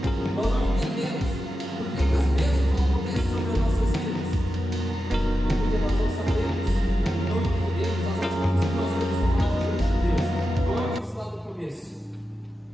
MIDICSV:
0, 0, Header, 1, 7, 480
1, 0, Start_track
1, 0, Tempo, 779221
1, 27, Time_signature, 4, 2, 24, 8
1, 6767, End_track
2, 0, Start_track
2, 0, Title_t, "Synth texture"
2, 0, Program_c, 0, 99
2, 5789, Note_on_c, 0, 77, 81
2, 6767, Note_off_c, 0, 77, 0
2, 6767, End_track
3, 0, Start_track
3, 0, Title_t, "Soft synth lead"
3, 0, Program_c, 1, 80
3, 5798, Note_on_c, 1, 75, 108
3, 6038, Note_on_c, 1, 77, 119
3, 6048, Note_off_c, 1, 75, 0
3, 6517, Note_on_c, 1, 71, 111
3, 6527, Note_off_c, 1, 77, 0
3, 6767, Note_off_c, 1, 71, 0
3, 6767, End_track
4, 0, Start_track
4, 0, Title_t, "Tine electric piano"
4, 0, Program_c, 2, 4
4, 0, Control_c, 2, 64, 127
4, 18, Note_on_c, 2, 61, 80
4, 27, Note_on_c, 2, 65, 71
4, 34, Control_c, 2, 64, 0
4, 36, Note_on_c, 2, 68, 70
4, 44, Note_on_c, 2, 70, 84
4, 158, Control_c, 2, 64, 127
4, 1196, Note_off_c, 2, 61, 0
4, 1200, Note_off_c, 2, 65, 0
4, 1205, Note_off_c, 2, 68, 0
4, 1208, Note_off_c, 2, 70, 0
4, 1219, Note_on_c, 2, 61, 70
4, 1228, Note_on_c, 2, 65, 62
4, 1235, Note_on_c, 2, 68, 66
4, 1243, Note_on_c, 2, 70, 80
4, 1916, Note_off_c, 2, 61, 0
4, 1921, Note_off_c, 2, 65, 0
4, 1924, Note_off_c, 2, 68, 0
4, 1928, Note_off_c, 2, 70, 0
4, 1937, Note_on_c, 2, 59, 81
4, 1947, Note_on_c, 2, 63, 70
4, 1955, Control_c, 2, 64, 0
4, 1955, Note_on_c, 2, 66, 72
4, 1962, Note_on_c, 2, 70, 87
4, 2065, Control_c, 2, 64, 127
4, 3115, Note_off_c, 2, 59, 0
4, 3120, Note_off_c, 2, 63, 0
4, 3124, Note_off_c, 2, 66, 0
4, 3128, Note_off_c, 2, 70, 0
4, 3144, Note_on_c, 2, 59, 82
4, 3152, Note_on_c, 2, 63, 75
4, 3160, Note_on_c, 2, 66, 71
4, 3167, Note_on_c, 2, 70, 93
4, 3838, Note_off_c, 2, 59, 0
4, 3842, Note_off_c, 2, 63, 0
4, 3846, Note_off_c, 2, 66, 0
4, 3850, Note_off_c, 2, 70, 0
4, 3860, Note_on_c, 2, 61, 82
4, 3868, Note_on_c, 2, 65, 69
4, 3875, Control_c, 2, 64, 0
4, 3877, Note_on_c, 2, 68, 70
4, 3885, Note_on_c, 2, 70, 80
4, 3972, Control_c, 2, 64, 127
4, 5037, Note_off_c, 2, 61, 0
4, 5041, Note_off_c, 2, 65, 0
4, 5045, Note_off_c, 2, 68, 0
4, 5049, Note_off_c, 2, 70, 0
4, 5064, Note_on_c, 2, 61, 96
4, 5068, Note_on_c, 2, 65, 86
4, 5072, Note_on_c, 2, 68, 86
4, 5076, Note_on_c, 2, 70, 102
4, 5163, Note_off_c, 2, 61, 0
4, 5165, Note_off_c, 2, 65, 0
4, 5167, Note_off_c, 2, 68, 0
4, 5169, Note_off_c, 2, 70, 0
4, 5188, Note_on_c, 2, 61, 71
4, 5196, Note_on_c, 2, 65, 65
4, 5203, Note_on_c, 2, 68, 68
4, 5212, Note_on_c, 2, 70, 76
4, 5756, Note_off_c, 2, 61, 0
4, 5760, Note_off_c, 2, 65, 0
4, 5764, Note_off_c, 2, 68, 0
4, 5768, Note_off_c, 2, 70, 0
4, 5780, Note_on_c, 2, 59, 79
4, 5790, Note_on_c, 2, 63, 70
4, 5793, Control_c, 2, 64, 0
4, 5797, Note_on_c, 2, 66, 68
4, 5805, Note_on_c, 2, 71, 85
4, 5898, Control_c, 2, 64, 127
4, 6767, Note_off_c, 2, 59, 0
4, 6767, Note_off_c, 2, 63, 0
4, 6767, Note_off_c, 2, 66, 0
4, 6767, Note_off_c, 2, 71, 0
4, 6767, End_track
5, 0, Start_track
5, 0, Title_t, "String machine"
5, 0, Program_c, 3, 50
5, 0, Note_on_c, 3, 54, 85
5, 0, Note_on_c, 3, 82, 91
5, 18, Note_on_c, 3, 77, 78
5, 1920, Note_off_c, 3, 54, 0
5, 1923, Note_off_c, 3, 77, 0
5, 1945, Note_on_c, 3, 54, 85
5, 1945, Note_on_c, 3, 59, 82
5, 3847, Note_off_c, 3, 59, 0
5, 3864, Note_on_c, 3, 77, 75
5, 5766, Note_off_c, 3, 77, 0
5, 5794, Note_on_c, 3, 59, 79
5, 6767, Note_off_c, 3, 54, 0
5, 6767, Note_off_c, 3, 59, 0
5, 6767, Note_off_c, 3, 82, 0
5, 6767, End_track
6, 0, Start_track
6, 0, Title_t, "Sub bass"
6, 0, Program_c, 4, 38
6, 269, Note_on_c, 4, 30, 100
6, 381, Note_off_c, 4, 30, 0
6, 397, Note_on_c, 4, 30, 93
6, 494, Note_off_c, 4, 30, 0
6, 1228, Note_on_c, 4, 37, 91
6, 1686, Note_off_c, 4, 37, 0
6, 1710, Note_on_c, 4, 37, 86
6, 1821, Note_off_c, 4, 37, 0
6, 2190, Note_on_c, 4, 32, 109
6, 2301, Note_off_c, 4, 32, 0
6, 2317, Note_on_c, 4, 32, 92
6, 2414, Note_off_c, 4, 32, 0
6, 3147, Note_on_c, 4, 27, 88
6, 3606, Note_off_c, 4, 27, 0
6, 3628, Note_on_c, 4, 30, 92
6, 3740, Note_off_c, 4, 30, 0
6, 4109, Note_on_c, 4, 30, 104
6, 4221, Note_off_c, 4, 30, 0
6, 4236, Note_on_c, 4, 30, 90
6, 4334, Note_off_c, 4, 30, 0
6, 5199, Note_on_c, 4, 42, 112
6, 5295, Note_off_c, 4, 42, 0
6, 5679, Note_on_c, 4, 34, 112
6, 5775, Note_off_c, 4, 34, 0
6, 6033, Note_on_c, 4, 32, 104
6, 6143, Note_off_c, 4, 32, 0
6, 6160, Note_on_c, 4, 32, 90
6, 6256, Note_off_c, 4, 32, 0
6, 6767, End_track
7, 0, Start_track
7, 0, Title_t, "Drums"
7, 25, Note_on_c, 9, 51, 83
7, 26, Note_on_c, 9, 36, 105
7, 87, Note_off_c, 9, 51, 0
7, 88, Note_off_c, 9, 36, 0
7, 158, Note_on_c, 9, 38, 48
7, 219, Note_off_c, 9, 38, 0
7, 266, Note_on_c, 9, 51, 66
7, 328, Note_off_c, 9, 51, 0
7, 507, Note_on_c, 9, 51, 84
7, 510, Note_on_c, 9, 38, 111
7, 568, Note_off_c, 9, 51, 0
7, 571, Note_off_c, 9, 38, 0
7, 637, Note_on_c, 9, 38, 53
7, 698, Note_off_c, 9, 38, 0
7, 745, Note_on_c, 9, 51, 65
7, 747, Note_on_c, 9, 36, 86
7, 807, Note_off_c, 9, 51, 0
7, 808, Note_off_c, 9, 36, 0
7, 986, Note_on_c, 9, 51, 86
7, 1048, Note_off_c, 9, 51, 0
7, 1227, Note_on_c, 9, 51, 67
7, 1289, Note_off_c, 9, 51, 0
7, 1359, Note_on_c, 9, 38, 48
7, 1421, Note_off_c, 9, 38, 0
7, 1467, Note_on_c, 9, 51, 91
7, 1470, Note_on_c, 9, 38, 119
7, 1529, Note_off_c, 9, 51, 0
7, 1532, Note_off_c, 9, 38, 0
7, 1709, Note_on_c, 9, 51, 68
7, 1770, Note_off_c, 9, 51, 0
7, 1948, Note_on_c, 9, 51, 89
7, 1949, Note_on_c, 9, 36, 111
7, 2010, Note_off_c, 9, 36, 0
7, 2010, Note_off_c, 9, 51, 0
7, 2080, Note_on_c, 9, 38, 43
7, 2142, Note_off_c, 9, 38, 0
7, 2188, Note_on_c, 9, 51, 61
7, 2191, Note_on_c, 9, 38, 35
7, 2250, Note_off_c, 9, 51, 0
7, 2253, Note_off_c, 9, 38, 0
7, 2429, Note_on_c, 9, 51, 82
7, 2432, Note_on_c, 9, 38, 115
7, 2490, Note_off_c, 9, 51, 0
7, 2494, Note_off_c, 9, 38, 0
7, 2559, Note_on_c, 9, 38, 39
7, 2621, Note_off_c, 9, 38, 0
7, 2668, Note_on_c, 9, 36, 91
7, 2669, Note_on_c, 9, 51, 63
7, 2730, Note_off_c, 9, 36, 0
7, 2730, Note_off_c, 9, 51, 0
7, 2797, Note_on_c, 9, 51, 42
7, 2859, Note_off_c, 9, 51, 0
7, 2909, Note_on_c, 9, 51, 81
7, 2970, Note_off_c, 9, 51, 0
7, 3147, Note_on_c, 9, 51, 68
7, 3209, Note_off_c, 9, 51, 0
7, 3387, Note_on_c, 9, 51, 85
7, 3390, Note_on_c, 9, 38, 115
7, 3448, Note_off_c, 9, 51, 0
7, 3451, Note_off_c, 9, 38, 0
7, 3628, Note_on_c, 9, 51, 68
7, 3690, Note_off_c, 9, 51, 0
7, 3869, Note_on_c, 9, 36, 104
7, 3869, Note_on_c, 9, 51, 90
7, 3930, Note_off_c, 9, 36, 0
7, 3930, Note_off_c, 9, 51, 0
7, 4000, Note_on_c, 9, 38, 50
7, 4061, Note_off_c, 9, 38, 0
7, 4108, Note_on_c, 9, 51, 66
7, 4170, Note_off_c, 9, 51, 0
7, 4348, Note_on_c, 9, 51, 81
7, 4351, Note_on_c, 9, 38, 115
7, 4410, Note_off_c, 9, 51, 0
7, 4413, Note_off_c, 9, 38, 0
7, 4479, Note_on_c, 9, 38, 57
7, 4541, Note_off_c, 9, 38, 0
7, 4587, Note_on_c, 9, 51, 67
7, 4588, Note_on_c, 9, 36, 95
7, 4649, Note_off_c, 9, 51, 0
7, 4650, Note_off_c, 9, 36, 0
7, 4829, Note_on_c, 9, 51, 83
7, 4891, Note_off_c, 9, 51, 0
7, 5068, Note_on_c, 9, 51, 63
7, 5130, Note_off_c, 9, 51, 0
7, 5200, Note_on_c, 9, 38, 47
7, 5262, Note_off_c, 9, 38, 0
7, 5309, Note_on_c, 9, 51, 93
7, 5312, Note_on_c, 9, 38, 119
7, 5371, Note_off_c, 9, 51, 0
7, 5374, Note_off_c, 9, 38, 0
7, 5549, Note_on_c, 9, 51, 73
7, 5611, Note_off_c, 9, 51, 0
7, 5790, Note_on_c, 9, 36, 110
7, 5790, Note_on_c, 9, 51, 88
7, 5851, Note_off_c, 9, 36, 0
7, 5851, Note_off_c, 9, 51, 0
7, 5921, Note_on_c, 9, 38, 43
7, 5983, Note_off_c, 9, 38, 0
7, 6030, Note_on_c, 9, 51, 64
7, 6033, Note_on_c, 9, 38, 38
7, 6092, Note_off_c, 9, 51, 0
7, 6095, Note_off_c, 9, 38, 0
7, 6269, Note_on_c, 9, 51, 85
7, 6272, Note_on_c, 9, 38, 119
7, 6331, Note_off_c, 9, 51, 0
7, 6334, Note_off_c, 9, 38, 0
7, 6401, Note_on_c, 9, 38, 41
7, 6462, Note_off_c, 9, 38, 0
7, 6509, Note_on_c, 9, 36, 92
7, 6509, Note_on_c, 9, 51, 62
7, 6571, Note_off_c, 9, 36, 0
7, 6571, Note_off_c, 9, 51, 0
7, 6637, Note_on_c, 9, 51, 43
7, 6698, Note_off_c, 9, 51, 0
7, 6767, End_track
0, 0, End_of_file